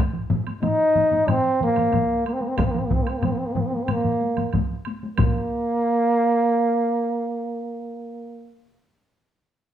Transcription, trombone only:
0.63 1.31 D#4 medium
1.30 1.62 C4 medium
1.63 2.23 A#3 medium
2.26 2.35 A#3 medium
2.33 2.43 C4 medium
2.41 2.50 A#3 medium
2.48 2.58 C4 medium
2.56 2.66 A#3 medium
2.65 2.72 C4 medium
2.71 2.80 A#3 medium
2.79 2.88 C4 medium
2.86 2.95 A#3 medium
2.94 3.04 C4 medium
3.02 3.11 A#3 medium
3.10 3.19 C4 medium
3.17 3.26 A#3 medium
3.25 3.33 C4 medium
3.32 3.40 A#3 medium
3.38 3.48 C4 medium
3.46 3.54 A#3 medium
3.53 3.62 C4 medium
3.60 3.68 A#3 medium
3.67 3.77 C4 medium
3.75 3.84 A#3 medium
3.83 3.93 C4 medium
3.91 4.53 A#3 medium
5.17 8.53 A#3 loud

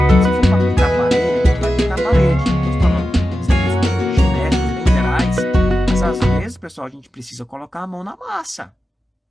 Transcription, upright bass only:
0.09 0.42 D#2 medium
0.43 0.76 F#2 loud
0.77 1.26 E2 medium
1.44 1.93 B1 medium
2.12 2.37 C#2 medium
2.47 2.76 C#2 medium
2.80 3.10 D#2 medium
3.15 3.44 F2 medium
3.49 3.98 F#2 medium
4.17 4.66 C#2 medium
4.86 5.35 B1 medium
5.54 6.03 F#1 medium
6.23 6.38 B1 medium

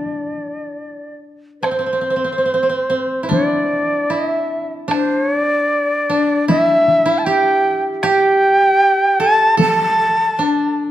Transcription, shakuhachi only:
0.00 1.17 D5 medium
1.62 3.26 C5 medium
3.31 4.14 D5 medium
4.12 4.71 E5 medium
4.91 5.19 C5 loud
5.19 5.36 C#5 loud
5.36 6.45 D5 loud
6.49 7.20 E5 loud
7.18 7.26 A5 medium
7.25 7.83 G5 loud
8.04 9.23 G5 loud
9.22 9.60 A5 loud
9.61 10.76 A5 loud

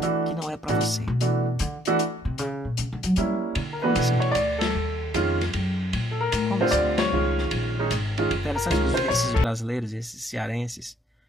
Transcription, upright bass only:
0.68 1.05 A2 medium
1.08 1.56 B2 medium
1.60 1.76 D3 loud
2.25 2.39 C3 medium
2.39 2.64 C#3 medium
2.65 2.78 A#2 medium
2.79 2.91 C#3 medium
2.93 3.03 D3 medium
3.04 3.17 F#3 medium
3.17 3.33 G3 medium
3.56 3.95 D3 medium
3.96 4.34 B2 medium
4.35 4.74 D2 medium
4.75 5.13 D#2 medium
5.15 5.53 F2 medium
5.54 5.93 F#2 medium
5.93 6.32 A#2 medium
6.33 6.71 A2 medium
6.72 7.11 D2 medium
7.12 7.51 C#2 medium
7.52 7.90 A#1 medium
7.91 8.30 G#1 medium
8.31 8.69 F#1 medium
8.70 8.95 C#2 medium
8.97 muted upright bass stroke soft
9.10 9.44 A#1 medium

